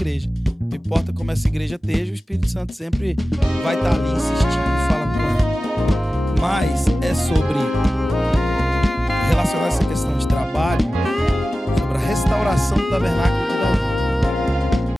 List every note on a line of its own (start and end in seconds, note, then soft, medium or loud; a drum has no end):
0.00 0.18 D#2 medium
0.12 closed hi-hat soft
0.21 0.43 A#1 loud
0.21 closed hi-hat medium
0.36 closed hi-hat soft
0.46 muted fingered electric bass stroke soft
0.46 kick loud
0.46 closed hi-hat medium
0.46 muted conga soft
0.46 low conga medium
0.61 0.70 A#2 loud
0.71 closed hi-hat medium
0.71 muted conga medium
0.71 low conga medium
0.84 0.94 G#2 medium
0.84 closed hi-hat soft
0.96 1.17 F2 medium
0.96 kick loud
0.96 snare loud
0.96 high conga medium
1.19 1.41 G#1 medium
1.19 closed hi-hat medium
1.19 high conga medium
1.36 closed hi-hat medium
1.45 1.66 G#1 loud
1.45 kick loud
1.45 closed hi-hat medium
1.59 closed hi-hat soft
1.70 closed hi-hat medium
1.70 muted conga medium
1.83 1.93 G#2 loud
1.83 closed hi-hat soft
1.94 2.15 G#2 loud
1.94 kick loud
1.94 snare loud
1.94 high conga medium
2.18 closed hi-hat medium
2.32 2.42 F2 medium
2.32 closed hi-hat soft
2.43 2.64 A#1 medium
2.43 kick loud
2.43 closed hi-hat medium
2.43 muted conga soft
2.69 closed hi-hat medium
2.69 muted conga soft
2.82 closed hi-hat soft
2.93 3.14 C#2 medium
2.93 kick loud
2.93 snare medium
2.93 high conga medium
3.18 3.39 E1 medium
3.18 snare medium
3.18 high conga medium
3.32 snare medium
3.37 3.47 C#4 medium
3.42 3.54 F1 loud
3.42 3.59 G#3 medium
3.42 3.59 C4 medium
3.42 4.21 C4 medium
3.42 3.91 D#4 medium
3.42 3.59 D#4 medium
3.42 3.60 G4 medium
3.42 3.90 D#5 loud
3.42 kick loud
3.42 crash loud
3.66 3.75 G#3 medium
3.66 3.76 C4 medium
3.66 3.76 D#4 medium
3.66 3.76 G4 medium
3.66 closed hi-hat medium
3.66 muted conga medium
3.79 3.90 G#1 medium
3.79 4.14 G#3 medium
3.79 4.16 C4 medium
3.79 4.15 D#4 medium
3.79 4.16 G4 medium
3.79 closed hi-hat medium
3.92 kick loud
3.92 snare loud
3.92 high conga medium
4.14 4.37 A#1 loud
4.14 4.95 G#3 medium
4.14 4.95 A#3 medium
4.14 4.88 C#4 medium
4.14 4.95 C#4 medium
4.14 4.23 D#4 medium
4.14 4.88 C#5 loud
4.14 closed hi-hat medium
4.20 4.46 D#4 loud
4.20 4.99 F4 medium
4.31 closed hi-hat soft
4.40 4.62 A#1 medium
4.40 5.16 F4 loud
4.40 kick loud
4.40 closed hi-hat medium
4.40 muted conga soft
4.40 low conga medium
4.66 4.86 C2 medium
4.66 closed hi-hat medium
4.66 muted conga medium
4.79 closed hi-hat medium
4.90 kick loud
4.90 snare loud
4.90 high conga medium
5.03 5.13 A#1 medium
5.03 closed hi-hat soft
5.14 5.26 G#1 loud
5.14 5.55 A#3 medium
5.14 5.55 C4 medium
5.14 6.10 D#4 medium
5.14 5.56 D#4 medium
5.14 5.56 F4 medium
5.14 6.10 D#5 loud
5.14 closed hi-hat medium
5.14 high conga medium
5.19 5.35 F4 loud
5.28 5.37 G1 medium
5.28 closed hi-hat medium
5.35 5.45 F4 medium
5.39 5.51 G#1 loud
5.39 5.93 D#4 loud
5.39 kick loud
5.39 closed hi-hat loud
5.53 closed hi-hat soft
5.64 5.72 A#3 medium
5.64 5.72 C4 medium
5.64 5.73 D#4 medium
5.64 5.73 G#4 medium
5.64 closed hi-hat medium
5.64 muted conga medium
5.77 5.86 A#1 medium
5.77 6.38 A#3 medium
5.77 6.37 C4 medium
5.77 6.38 D#4 medium
5.77 6.37 F4 loud
5.77 closed hi-hat medium
5.88 6.09 G#1 medium
5.88 6.64 C4 medium
5.88 kick loud
5.88 snare loud
5.88 high conga medium
6.03 closed hi-hat soft
6.13 6.38 C2 medium
6.13 closed hi-hat medium
6.27 closed hi-hat soft
6.36 6.58 A#1 loud
6.36 7.17 G#3 medium
6.36 7.17 C4 medium
6.36 7.17 C#4 medium
6.36 6.81 F4 medium
6.36 7.17 F4 medium
6.36 6.81 F5 medium
6.36 kick loud
6.36 closed hi-hat medium
6.36 muted conga soft
6.50 closed hi-hat soft
6.62 6.83 C#2 loud
6.62 closed hi-hat medium
6.62 muted conga medium
6.76 snare soft
6.76 closed hi-hat soft
6.86 7.08 A#1 loud
6.86 6.95 A#3 medium
6.86 6.95 A#4 medium
6.86 kick loud
6.86 snare loud
6.86 high conga medium
6.95 7.03 C4 medium
6.95 7.03 C5 medium
7.03 7.12 C#4 medium
7.03 7.11 C#5 medium
7.10 7.32 E1 medium
7.10 7.20 D#4 medium
7.10 7.20 D#5 medium
7.10 closed hi-hat medium
7.10 high conga medium
7.19 7.28 F4 medium
7.19 7.27 F5 medium
7.26 7.36 G4 loud
7.26 7.35 G5 loud
7.26 closed hi-hat medium
7.35 7.47 F1 loud
7.35 7.52 G#3 medium
7.35 7.52 C4 medium
7.35 7.53 D#4 medium
7.35 7.53 G4 medium
7.35 7.84 G#4 medium
7.35 7.84 G#5 medium
7.35 kick loud
7.35 closed hi-hat loud
7.40 8.14 C4 loud
7.59 7.68 G#3 medium
7.59 7.69 C4 medium
7.59 7.69 D#4 medium
7.59 7.69 G#4 loud
7.59 closed hi-hat medium
7.59 muted conga medium
7.73 7.83 G#1 loud
7.73 8.08 G#3 medium
7.73 8.08 C4 medium
7.73 8.10 D#4 medium
7.73 8.10 G4 medium
7.73 closed hi-hat medium
7.84 8.06 C2 loud
7.84 kick loud
7.84 snare loud
7.84 high conga medium
8.09 8.30 A#1 loud
8.09 8.88 G#3 medium
8.09 8.88 C4 medium
8.09 8.88 C#4 medium
8.09 8.38 D#4 loud
8.09 8.89 F4 medium
8.09 8.82 A#4 medium
8.09 8.81 A#5 medium
8.09 closed hi-hat medium
8.25 closed hi-hat soft
8.33 8.55 A#1 loud
8.33 9.09 F4 loud
8.33 kick loud
8.33 closed hi-hat medium
8.33 muted conga soft
8.33 low conga medium
8.47 closed hi-hat soft
8.58 8.80 C2 loud
8.58 closed hi-hat medium
8.58 muted conga medium
8.72 closed hi-hat medium
8.83 kick loud
8.83 snare loud
8.83 high conga medium
8.97 9.09 A#1 medium
9.07 9.20 G#1 loud
9.07 9.48 A#3 medium
9.07 9.48 C4 medium
9.07 9.49 D#4 medium
9.07 9.48 F4 medium
9.07 9.35 F4 loud
9.07 10.04 G4 medium
9.07 10.04 G5 loud
9.07 closed hi-hat medium
9.07 high conga medium
9.22 9.31 G1 medium
9.22 closed hi-hat medium
9.32 9.44 G#1 loud
9.32 9.77 D#4 loud
9.32 kick loud
9.32 closed hi-hat loud
9.56 9.65 A#3 medium
9.56 9.65 C4 medium
9.56 9.66 D#4 medium
9.56 9.66 G#4 medium
9.56 closed hi-hat medium
9.56 muted conga medium
9.68 9.80 A#1 medium
9.68 10.29 A#3 medium
9.68 10.29 C4 medium
9.68 10.30 D#4 medium
9.68 10.30 F4 medium
9.68 closed hi-hat medium
9.75 9.84 C#4 medium
9.81 10.02 G#1 medium
9.81 10.56 C4 medium
9.81 kick loud
9.81 snare loud
9.81 high conga medium
9.96 closed hi-hat soft
10.05 10.27 C2 medium
10.05 open hi-hat medium
10.19 closed hi-hat soft
10.29 10.42 A#1 loud
10.29 11.09 G#3 medium
10.29 11.10 C4 medium
10.29 11.10 C#4 medium
10.29 11.10 F4 medium
10.29 10.68 F4 medium
10.29 10.68 F5 medium
10.29 kick loud
10.29 closed hi-hat medium
10.29 muted conga soft
10.55 10.67 C#2 medium
10.55 closed hi-hat medium
10.55 muted conga medium
10.68 10.78 A#1 medium
10.68 10.76 G#3 loud
10.68 10.76 C#4 medium
10.68 10.76 F4 medium
10.68 10.80 F4 medium
10.68 10.76 G#4 loud
10.68 snare soft
10.68 closed hi-hat soft
10.79 10.91 A#2 loud
10.79 10.88 G3 medium
10.79 10.88 G4 medium
10.79 kick loud
10.79 snare loud
10.79 high conga medium
10.88 10.96 G#3 medium
10.88 10.96 G#4 medium
10.93 11.03 F2 medium
10.93 11.09 G#3 medium
10.93 11.04 A#3 medium
10.93 11.09 C#4 loud
10.93 11.09 F4 loud
10.93 11.09 G#4 loud
10.93 11.04 A#4 medium
10.93 closed hi-hat soft
11.02 11.12 C4 medium
11.02 11.50 G#4 loud
11.02 11.12 C5 medium
11.02 open hi-hat medium
11.02 high conga medium
11.13 11.21 C#4 medium
11.13 11.21 C#5 medium
11.18 11.27 E1 medium
11.18 11.29 D#4 loud
11.18 11.29 D#5 loud
11.18 closed hi-hat medium
11.27 11.40 F1 loud
11.27 11.45 G#3 medium
11.27 11.46 C4 medium
11.27 11.46 D#4 medium
11.27 11.77 F4 medium
11.27 11.46 G4 medium
11.27 11.77 F5 loud
11.27 kick loud
11.27 closed hi-hat medium
11.42 closed hi-hat soft
11.52 11.62 G#3 medium
11.52 11.62 C4 medium
11.52 11.62 D#4 medium
11.52 11.62 F4 medium
11.52 closed hi-hat medium
11.52 muted conga medium
11.66 11.76 G#1 medium
11.66 11.72 G3 medium
11.66 12.02 C4 medium
11.66 12.03 D#4 medium
11.66 12.03 G4 medium
11.66 closed hi-hat medium
11.73 12.00 G#3 medium
11.77 12.02 C2 loud
11.77 12.24 F4 medium
11.77 kick loud
11.77 snare loud
11.77 high conga medium
12.02 12.23 A#1 loud
12.02 12.81 G#3 medium
12.02 12.82 C4 medium
12.02 12.82 C#4 medium
12.02 12.82 F4 medium
12.02 12.75 G#4 medium
12.02 12.75 G#5 loud
12.02 closed hi-hat medium
12.17 closed hi-hat soft
12.26 12.48 A#1 medium
12.26 12.73 F4 loud
12.26 kick loud
12.26 closed hi-hat medium
12.26 low conga medium
12.40 closed hi-hat soft
12.51 12.72 C2 medium
12.51 closed hi-hat medium
12.51 muted conga medium
12.65 closed hi-hat medium
12.76 13.03 G#4 loud
12.76 kick loud
12.76 snare loud
12.76 high conga medium
12.90 12.99 A#1 medium
12.90 closed hi-hat soft
12.99 13.12 G#1 medium
12.99 13.41 A#3 medium
12.99 13.41 C4 medium
12.99 13.41 D#4 medium
12.99 13.41 F4 medium
12.99 13.98 G4 medium
12.99 14.96 A#4 loud
12.99 13.97 G5 loud
12.99 closed hi-hat medium
12.99 high conga medium
13.15 13.24 G1 loud
13.15 closed hi-hat medium
13.25 13.37 G#1 loud
13.25 kick loud
13.25 closed hi-hat loud
13.39 closed hi-hat soft
13.48 13.58 A#3 medium
13.48 13.58 C4 medium
13.48 13.58 D#4 medium
13.48 13.58 G4 medium
13.48 closed hi-hat medium
13.48 muted conga medium
13.62 13.73 A#1 medium
13.62 14.23 A#3 loud
13.62 14.22 C4 medium
13.62 14.23 D#4 medium
13.62 14.23 F4 loud
13.62 closed hi-hat medium
13.74 13.95 G#1 loud
13.74 kick loud
13.74 snare loud
13.74 high conga medium
13.88 closed hi-hat soft
13.98 14.23 C2 medium
13.98 closed hi-hat medium
14.12 closed hi-hat soft
14.22 14.44 A#1 loud
14.22 14.96 G#3 loud
14.22 14.96 C4 medium
14.22 14.96 C#4 loud
14.22 14.84 F4 medium
14.22 14.96 F4 loud
14.22 14.84 F5 loud
14.22 kick loud
14.22 closed hi-hat medium
14.36 closed hi-hat soft
14.48 14.69 C#2 loud
14.48 closed hi-hat medium
14.48 muted conga medium
14.61 closed hi-hat medium
14.72 14.93 A#1 medium
14.72 kick loud
14.72 snare loud
14.72 high conga medium
14.86 14.96 G#3 medium
14.86 14.96 G#4 medium
14.86 closed hi-hat soft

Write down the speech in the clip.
igreja. Não importa como essa igreja esteja, o Espírito Santo sempre vai estar ali insistindo e falando com ela. Mas é sobre relacionar essa questão de trabalho sobre a restauração do tabernáculo de Davi. Aham,